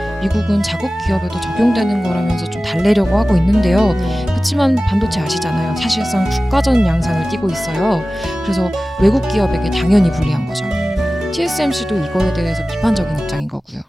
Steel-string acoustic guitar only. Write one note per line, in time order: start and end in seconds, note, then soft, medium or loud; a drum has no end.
0.06 0.30 E3 medium
0.06 0.31 G#3 medium
0.06 0.31 C#4 medium
0.06 0.30 E4 medium
0.31 0.55 G#3 soft
0.31 0.56 C#4 soft
0.31 0.55 E4 soft
0.56 muted steel-string acoustic guitar stroke medium
1.05 1.29 E3 medium
1.05 1.30 G#3 medium
1.05 1.30 C#4 medium
1.05 1.29 E4 medium
1.30 1.55 G#3 soft
1.30 1.55 C#4 soft
1.30 1.54 E4 soft
1.55 1.79 B2 medium
1.55 1.79 D3 medium
1.55 1.79 G#3 medium
1.55 1.80 B3 medium
1.55 1.78 E4 medium
1.80 2.04 G#3 soft
1.80 2.04 B3 soft
1.80 2.04 E4 soft
2.04 2.28 B2 medium
2.04 2.28 D3 medium
2.04 2.29 G#3 medium
2.04 2.29 B3 medium
2.04 2.28 E4 medium
2.29 2.54 G#3 soft
2.29 2.54 B3 soft
2.29 2.53 E4 soft
2.55 muted steel-string acoustic guitar stroke soft
3.04 3.28 B2 medium
3.04 3.28 D3 medium
3.04 3.28 G#3 medium
3.04 3.28 B3 medium
3.04 3.28 E4 medium
3.29 3.54 G#3 soft
3.29 3.53 B3 soft
3.29 3.53 E4 soft
3.52 3.77 B2 medium
3.52 3.77 D#3 medium
3.52 3.78 A3 medium
3.52 3.78 B3 medium
3.52 3.77 F#4 medium
3.78 4.02 A3 soft
3.78 4.03 B3 soft
3.78 4.02 F#4 soft
4.02 4.27 B2 medium
4.02 4.27 D#3 medium
4.02 4.27 A3 medium
4.02 4.27 B3 medium
4.02 4.27 F#4 medium
4.28 4.52 A3 soft
4.28 4.52 B3 soft
4.28 4.52 F#4 soft
4.53 muted steel-string acoustic guitar stroke medium
5.01 5.25 B2 medium
5.01 5.26 D#3 medium
5.01 5.26 A3 medium
5.01 5.26 B3 medium
5.01 5.25 F#4 medium
5.26 5.51 A3 soft
5.26 5.51 B3 soft
5.26 5.50 F#4 soft
5.51 5.75 B2 medium
5.51 5.75 E3 medium
5.51 5.76 G#3 medium
5.51 5.76 B3 medium
5.51 5.75 E4 medium
5.76 6.00 G#3 soft
5.76 6.01 B3 soft
5.76 6.00 E4 soft
6.00 6.24 B2 medium
6.00 6.25 E3 medium
6.00 6.25 G#3 medium
6.00 6.25 B3 medium
6.00 6.25 E4 medium
6.26 6.51 G#3 soft
6.26 6.50 B3 soft
6.26 6.50 E4 soft
6.51 muted steel-string acoustic guitar stroke soft
7.01 7.24 B2 medium
7.01 7.25 E3 medium
7.01 7.25 G#3 medium
7.01 7.25 B3 medium
7.01 7.24 E4 medium
7.25 7.50 G#3 soft
7.25 7.50 B3 soft
7.25 7.49 E4 soft
7.50 7.74 C#3 medium
7.50 7.74 E3 medium
7.50 7.74 A3 medium
7.50 7.74 C#4 medium
7.50 7.74 F#4 medium
7.76 7.99 A3 soft
7.76 7.99 C#4 soft
7.76 7.99 F#4 soft
8.00 8.23 C#3 medium
8.00 8.24 E3 medium
8.00 8.24 A3 medium
8.00 8.24 C#4 medium
8.00 8.23 F#4 medium
8.24 8.49 A3 soft
8.24 8.49 C#4 soft
8.24 8.48 F#4 soft
8.50 muted steel-string acoustic guitar stroke medium
8.98 9.22 C#3 medium
8.98 9.22 E3 medium
8.98 9.23 A3 medium
8.98 9.23 C#4 medium
8.98 9.22 F#4 medium
9.23 9.48 A3 soft
9.23 9.47 C#4 soft
9.23 9.47 F#4 soft
9.48 9.72 B2 medium
9.48 9.72 D3 medium
9.48 9.72 A3 medium
9.48 9.73 B3 medium
9.48 9.72 F#4 medium
9.73 9.98 A3 soft
9.73 9.97 B3 soft
9.73 9.97 F#4 soft
9.98 10.21 B2 medium
9.98 10.22 D3 medium
9.98 10.22 A3 medium
9.98 10.22 B3 medium
9.98 10.22 F#4 medium
10.23 10.47 A3 soft
10.23 10.47 B3 soft
10.23 10.46 F#4 soft
10.47 muted steel-string acoustic guitar stroke soft
10.97 11.20 B2 medium
10.97 11.21 D3 medium
10.97 11.21 A3 medium
10.97 11.21 B3 medium
10.97 11.20 F#4 medium
11.21 11.46 A3 soft
11.21 11.45 B3 soft
11.21 11.45 F#4 soft
11.46 11.69 D3 medium
11.46 11.70 A3 medium
11.46 11.70 C#4 medium
11.46 11.69 F#4 medium
11.70 11.94 A3 soft
11.70 11.95 C#4 soft
11.70 11.94 F#4 soft
11.94 12.19 D3 medium
11.94 12.19 A3 medium
11.94 12.19 C#4 medium
11.94 12.18 F#4 medium
12.19 12.43 A3 soft
12.19 12.44 C#4 soft
12.19 12.43 F#4 soft
12.44 muted steel-string acoustic guitar stroke medium
12.93 13.17 D3 medium
12.93 13.17 A3 medium
12.93 13.18 C#4 medium
12.93 13.17 F#4 medium
13.18 13.40 A3 soft
13.18 13.40 C#4 soft
13.18 13.40 F#4 soft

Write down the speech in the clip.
미국은 자국 기업에도 적용되는 거라면서 좀 달래려고 하고 있는데요. 네. 그렇지만 반도체 아시잖아요. 사실상 국가전 양상을 띠고 있어요. 그래서 외국 기업에게 당연히 불리한 거죠. 음. TSMC도 이거에 대해서 비판적인 입장인 거고요.